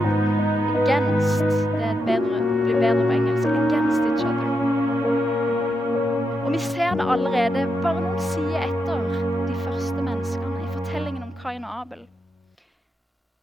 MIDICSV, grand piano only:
0, 0, Header, 1, 2, 480
1, 0, Start_track
1, 0, Key_signature, 6, "major"
1, 0, Tempo, 697674
1, 32, Time_signature, 3, 2, 24, 8
1, 513, Tempo, 662983
1, 1953, Tempo, 726392
1, 2913, Tempo, 875912
1, 3873, Tempo, 963082
1, 5313, Tempo, 946372
1, 7202, End_track
2, 0, Start_track
2, 0, Title_t, "Grand piano"
2, 0, Program_c, 0, 0
2, 0, Control_c, 0, 64, 127
2, 0, Note_on_c, 0, 51, 28
2, 28, Note_on_c, 0, 44, 35
2, 46, Control_c, 0, 64, 0
2, 153, Control_c, 0, 64, 127
2, 176, Note_off_c, 0, 51, 0
2, 267, Note_on_c, 0, 63, 29
2, 502, Note_off_c, 0, 63, 0
2, 512, Note_on_c, 0, 63, 26
2, 513, Note_on_c, 0, 71, 31
2, 731, Note_off_c, 0, 63, 0
2, 731, Note_off_c, 0, 71, 0
2, 753, Note_on_c, 0, 51, 29
2, 986, Note_on_c, 0, 63, 29
2, 990, Note_on_c, 0, 71, 30
2, 1134, Note_off_c, 0, 51, 0
2, 1202, Note_off_c, 0, 63, 0
2, 1204, Note_off_c, 0, 71, 0
2, 1228, Note_on_c, 0, 63, 30
2, 1435, Note_off_c, 0, 44, 0
2, 1466, Note_off_c, 0, 63, 0
2, 1467, Note_on_c, 0, 46, 42
2, 1479, Control_c, 0, 64, 0
2, 1573, Control_c, 0, 64, 127
2, 1711, Note_on_c, 0, 58, 33
2, 1951, Note_on_c, 0, 61, 31
2, 1957, Note_on_c, 0, 70, 30
2, 1958, Note_on_c, 0, 73, 35
2, 2091, Note_off_c, 0, 58, 0
2, 2158, Note_off_c, 0, 61, 0
2, 2161, Note_off_c, 0, 70, 0
2, 2162, Note_off_c, 0, 73, 0
2, 2182, Note_on_c, 0, 61, 31
2, 2409, Note_off_c, 0, 61, 0
2, 2419, Note_on_c, 0, 61, 27
2, 2419, Note_on_c, 0, 70, 31
2, 2422, Note_on_c, 0, 73, 32
2, 2637, Note_off_c, 0, 61, 0
2, 2637, Note_off_c, 0, 70, 0
2, 2638, Note_off_c, 0, 73, 0
2, 2656, Note_on_c, 0, 58, 30
2, 2887, Note_off_c, 0, 46, 0
2, 2911, Note_on_c, 0, 46, 42
2, 2925, Control_c, 0, 64, 0
2, 3042, Control_c, 0, 64, 127
2, 3044, Note_off_c, 0, 58, 0
2, 3140, Note_on_c, 0, 61, 32
2, 3373, Note_off_c, 0, 61, 0
2, 3381, Note_on_c, 0, 61, 29
2, 3383, Note_on_c, 0, 70, 28
2, 3386, Note_on_c, 0, 73, 34
2, 3602, Note_off_c, 0, 61, 0
2, 3603, Note_off_c, 0, 70, 0
2, 3604, Note_off_c, 0, 73, 0
2, 3623, Note_on_c, 0, 58, 25
2, 3872, Note_on_c, 0, 61, 23
2, 3876, Note_on_c, 0, 70, 22
2, 3876, Note_on_c, 0, 73, 27
2, 4014, Note_off_c, 0, 58, 0
2, 4094, Note_off_c, 0, 61, 0
2, 4095, Note_off_c, 0, 70, 0
2, 4096, Note_off_c, 0, 73, 0
2, 4111, Note_on_c, 0, 61, 22
2, 4336, Note_off_c, 0, 46, 0
2, 4355, Note_off_c, 0, 61, 0
2, 4355, Note_on_c, 0, 42, 26
2, 4369, Control_c, 0, 64, 0
2, 4390, Note_on_c, 0, 54, 25
2, 4425, Note_on_c, 0, 61, 26
2, 4460, Note_on_c, 0, 70, 28
2, 4493, Note_on_c, 0, 73, 24
2, 4506, Control_c, 0, 64, 127
2, 4529, Note_on_c, 0, 82, 24
2, 6409, Note_off_c, 0, 42, 0
2, 6444, Note_off_c, 0, 54, 0
2, 6480, Note_off_c, 0, 61, 0
2, 6515, Note_off_c, 0, 70, 0
2, 6549, Note_off_c, 0, 73, 0
2, 6586, Note_off_c, 0, 82, 0
2, 7202, End_track
0, 0, End_of_file